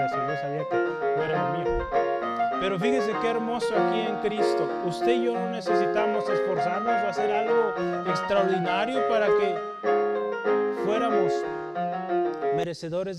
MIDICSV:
0, 0, Header, 1, 2, 480
1, 0, Start_track
1, 0, Key_signature, -5, "minor"
1, 0, Tempo, 599401
1, 95, Time_signature, 3, 2, 24, 8
1, 2492, Tempo, 631579
1, 4427, Key_signature, -5, "major"
1, 4892, Tempo, 596421
1, 8252, Tempo, 659341
1, 9847, End_track
2, 0, Start_track
2, 0, Title_t, "Harpsichord"
2, 0, Program_c, 0, 6
2, 0, Note_on_c, 0, 77, 77
2, 92, Note_on_c, 0, 49, 62
2, 102, Note_off_c, 0, 77, 0
2, 106, Note_on_c, 0, 75, 95
2, 224, Note_off_c, 0, 75, 0
2, 224, Note_on_c, 0, 73, 87
2, 427, Note_off_c, 0, 73, 0
2, 442, Note_off_c, 0, 49, 0
2, 473, Note_on_c, 0, 72, 80
2, 567, Note_on_c, 0, 53, 62
2, 586, Note_off_c, 0, 72, 0
2, 586, Note_on_c, 0, 70, 92
2, 685, Note_on_c, 0, 51, 65
2, 687, Note_off_c, 0, 53, 0
2, 806, Note_off_c, 0, 51, 0
2, 811, Note_on_c, 0, 49, 71
2, 931, Note_off_c, 0, 49, 0
2, 938, Note_on_c, 0, 51, 70
2, 945, Note_off_c, 0, 70, 0
2, 958, Note_on_c, 0, 68, 93
2, 1055, Note_off_c, 0, 51, 0
2, 1060, Note_on_c, 0, 53, 76
2, 1071, Note_off_c, 0, 68, 0
2, 1076, Note_on_c, 0, 69, 105
2, 1084, Note_on_c, 0, 63, 78
2, 1085, Note_on_c, 0, 65, 76
2, 1276, Note_off_c, 0, 69, 0
2, 1299, Note_off_c, 0, 63, 0
2, 1299, Note_off_c, 0, 65, 0
2, 1322, Note_on_c, 0, 70, 102
2, 1406, Note_off_c, 0, 53, 0
2, 1433, Note_off_c, 0, 70, 0
2, 1438, Note_on_c, 0, 72, 98
2, 1535, Note_on_c, 0, 49, 72
2, 1549, Note_off_c, 0, 72, 0
2, 1551, Note_on_c, 0, 73, 111
2, 1560, Note_on_c, 0, 65, 84
2, 1560, Note_on_c, 0, 70, 83
2, 1706, Note_off_c, 0, 49, 0
2, 1746, Note_off_c, 0, 73, 0
2, 1770, Note_off_c, 0, 65, 0
2, 1770, Note_off_c, 0, 70, 0
2, 1772, Note_on_c, 0, 46, 74
2, 1782, Note_on_c, 0, 75, 108
2, 1896, Note_off_c, 0, 75, 0
2, 1913, Note_on_c, 0, 77, 96
2, 1942, Note_off_c, 0, 46, 0
2, 2011, Note_on_c, 0, 48, 71
2, 2021, Note_off_c, 0, 77, 0
2, 2027, Note_on_c, 0, 75, 108
2, 2183, Note_off_c, 0, 48, 0
2, 2251, Note_on_c, 0, 49, 79
2, 2326, Note_off_c, 0, 75, 0
2, 2389, Note_on_c, 0, 73, 99
2, 2425, Note_off_c, 0, 49, 0
2, 2493, Note_on_c, 0, 51, 74
2, 2502, Note_off_c, 0, 73, 0
2, 2508, Note_on_c, 0, 72, 114
2, 2515, Note_on_c, 0, 63, 83
2, 2517, Note_on_c, 0, 66, 78
2, 2802, Note_off_c, 0, 72, 0
2, 2834, Note_off_c, 0, 63, 0
2, 2835, Note_off_c, 0, 51, 0
2, 2835, Note_off_c, 0, 66, 0
2, 2872, Note_on_c, 0, 70, 93
2, 2970, Note_on_c, 0, 53, 63
2, 2980, Note_off_c, 0, 70, 0
2, 2986, Note_on_c, 0, 66, 96
2, 2993, Note_on_c, 0, 61, 69
2, 2994, Note_on_c, 0, 58, 72
2, 3144, Note_off_c, 0, 53, 0
2, 3208, Note_on_c, 0, 51, 65
2, 3383, Note_off_c, 0, 51, 0
2, 3390, Note_off_c, 0, 66, 0
2, 3435, Note_off_c, 0, 58, 0
2, 3435, Note_off_c, 0, 61, 0
2, 3445, Note_on_c, 0, 49, 60
2, 3461, Note_on_c, 0, 65, 64
2, 3471, Note_on_c, 0, 58, 48
2, 3471, Note_on_c, 0, 61, 47
2, 3622, Note_off_c, 0, 49, 0
2, 3692, Note_on_c, 0, 51, 61
2, 3868, Note_off_c, 0, 51, 0
2, 3934, Note_on_c, 0, 53, 63
2, 4113, Note_off_c, 0, 53, 0
2, 4163, Note_off_c, 0, 58, 0
2, 4163, Note_off_c, 0, 61, 0
2, 4186, Note_on_c, 0, 54, 53
2, 4188, Note_off_c, 0, 65, 0
2, 4361, Note_off_c, 0, 54, 0
2, 4427, Note_on_c, 0, 53, 66
2, 4438, Note_on_c, 0, 72, 87
2, 4449, Note_on_c, 0, 68, 63
2, 4451, Note_on_c, 0, 65, 66
2, 4596, Note_off_c, 0, 53, 0
2, 4656, Note_on_c, 0, 49, 60
2, 4658, Note_off_c, 0, 65, 0
2, 4658, Note_off_c, 0, 68, 0
2, 4668, Note_off_c, 0, 72, 0
2, 4669, Note_on_c, 0, 70, 76
2, 4782, Note_off_c, 0, 70, 0
2, 4792, Note_on_c, 0, 72, 74
2, 4825, Note_off_c, 0, 49, 0
2, 4883, Note_on_c, 0, 48, 62
2, 4899, Note_on_c, 0, 75, 91
2, 4901, Note_off_c, 0, 72, 0
2, 4908, Note_on_c, 0, 68, 67
2, 4910, Note_on_c, 0, 72, 73
2, 5061, Note_off_c, 0, 48, 0
2, 5103, Note_off_c, 0, 75, 0
2, 5125, Note_on_c, 0, 44, 71
2, 5127, Note_off_c, 0, 68, 0
2, 5128, Note_off_c, 0, 72, 0
2, 5138, Note_on_c, 0, 77, 86
2, 5259, Note_off_c, 0, 77, 0
2, 5267, Note_on_c, 0, 75, 95
2, 5304, Note_off_c, 0, 44, 0
2, 5362, Note_on_c, 0, 46, 72
2, 5378, Note_on_c, 0, 77, 101
2, 5384, Note_off_c, 0, 75, 0
2, 5387, Note_on_c, 0, 70, 80
2, 5389, Note_on_c, 0, 73, 81
2, 5540, Note_off_c, 0, 46, 0
2, 5582, Note_off_c, 0, 77, 0
2, 5606, Note_off_c, 0, 70, 0
2, 5606, Note_on_c, 0, 49, 73
2, 5607, Note_off_c, 0, 73, 0
2, 5623, Note_on_c, 0, 78, 103
2, 5739, Note_off_c, 0, 78, 0
2, 5751, Note_on_c, 0, 77, 104
2, 5781, Note_off_c, 0, 49, 0
2, 5851, Note_on_c, 0, 51, 74
2, 5862, Note_off_c, 0, 77, 0
2, 5866, Note_on_c, 0, 75, 103
2, 5879, Note_on_c, 0, 66, 80
2, 5881, Note_on_c, 0, 70, 84
2, 6024, Note_off_c, 0, 51, 0
2, 6090, Note_off_c, 0, 66, 0
2, 6090, Note_off_c, 0, 70, 0
2, 6090, Note_on_c, 0, 53, 69
2, 6099, Note_off_c, 0, 75, 0
2, 6103, Note_on_c, 0, 73, 97
2, 6218, Note_off_c, 0, 73, 0
2, 6228, Note_on_c, 0, 75, 94
2, 6264, Note_off_c, 0, 53, 0
2, 6328, Note_on_c, 0, 54, 72
2, 6341, Note_off_c, 0, 75, 0
2, 6342, Note_on_c, 0, 78, 101
2, 6354, Note_on_c, 0, 75, 90
2, 6355, Note_on_c, 0, 70, 87
2, 6456, Note_off_c, 0, 75, 0
2, 6457, Note_off_c, 0, 70, 0
2, 6458, Note_off_c, 0, 78, 0
2, 6468, Note_on_c, 0, 82, 121
2, 6502, Note_off_c, 0, 54, 0
2, 6572, Note_on_c, 0, 53, 78
2, 6580, Note_off_c, 0, 82, 0
2, 6587, Note_on_c, 0, 80, 124
2, 6697, Note_off_c, 0, 80, 0
2, 6708, Note_on_c, 0, 78, 105
2, 6741, Note_off_c, 0, 53, 0
2, 6804, Note_on_c, 0, 51, 83
2, 6816, Note_off_c, 0, 78, 0
2, 6824, Note_on_c, 0, 77, 119
2, 6974, Note_off_c, 0, 51, 0
2, 7016, Note_off_c, 0, 77, 0
2, 7043, Note_on_c, 0, 49, 75
2, 7060, Note_on_c, 0, 75, 109
2, 7169, Note_off_c, 0, 75, 0
2, 7185, Note_on_c, 0, 73, 104
2, 7213, Note_off_c, 0, 49, 0
2, 7286, Note_on_c, 0, 56, 77
2, 7291, Note_off_c, 0, 73, 0
2, 7305, Note_on_c, 0, 75, 111
2, 7311, Note_on_c, 0, 68, 86
2, 7311, Note_on_c, 0, 72, 84
2, 7407, Note_off_c, 0, 68, 0
2, 7407, Note_off_c, 0, 72, 0
2, 7411, Note_off_c, 0, 75, 0
2, 7425, Note_on_c, 0, 77, 95
2, 7532, Note_off_c, 0, 77, 0
2, 7538, Note_on_c, 0, 75, 106
2, 7630, Note_off_c, 0, 56, 0
2, 7735, Note_off_c, 0, 75, 0
2, 7761, Note_on_c, 0, 44, 69
2, 7778, Note_on_c, 0, 73, 97
2, 7786, Note_on_c, 0, 65, 74
2, 7788, Note_on_c, 0, 68, 74
2, 8002, Note_off_c, 0, 65, 0
2, 8003, Note_off_c, 0, 68, 0
2, 8014, Note_off_c, 0, 73, 0
2, 8015, Note_on_c, 0, 72, 93
2, 8116, Note_off_c, 0, 44, 0
2, 8134, Note_off_c, 0, 72, 0
2, 8151, Note_on_c, 0, 70, 84
2, 8252, Note_on_c, 0, 44, 72
2, 8264, Note_off_c, 0, 70, 0
2, 8264, Note_on_c, 0, 68, 85
2, 8273, Note_on_c, 0, 60, 72
2, 8274, Note_on_c, 0, 63, 73
2, 8419, Note_off_c, 0, 44, 0
2, 8485, Note_on_c, 0, 46, 58
2, 8556, Note_off_c, 0, 68, 0
2, 8588, Note_off_c, 0, 60, 0
2, 8589, Note_off_c, 0, 63, 0
2, 8597, Note_off_c, 0, 46, 0
2, 8598, Note_on_c, 0, 48, 57
2, 8621, Note_on_c, 0, 75, 76
2, 8714, Note_off_c, 0, 48, 0
2, 8721, Note_on_c, 0, 49, 58
2, 8732, Note_off_c, 0, 75, 0
2, 8734, Note_on_c, 0, 73, 75
2, 8742, Note_on_c, 0, 65, 55
2, 8743, Note_on_c, 0, 68, 54
2, 8896, Note_off_c, 0, 49, 0
2, 8969, Note_on_c, 0, 51, 53
2, 9143, Note_off_c, 0, 51, 0
2, 9203, Note_on_c, 0, 53, 51
2, 9320, Note_off_c, 0, 53, 0
2, 9328, Note_on_c, 0, 54, 50
2, 9443, Note_off_c, 0, 54, 0
2, 9449, Note_on_c, 0, 53, 60
2, 9553, Note_off_c, 0, 73, 0
2, 9564, Note_off_c, 0, 53, 0
2, 9567, Note_on_c, 0, 51, 54
2, 9673, Note_off_c, 0, 65, 0
2, 9673, Note_off_c, 0, 68, 0
2, 9684, Note_off_c, 0, 51, 0
2, 9687, Note_on_c, 0, 49, 55
2, 9847, Note_off_c, 0, 49, 0
2, 9847, End_track
0, 0, End_of_file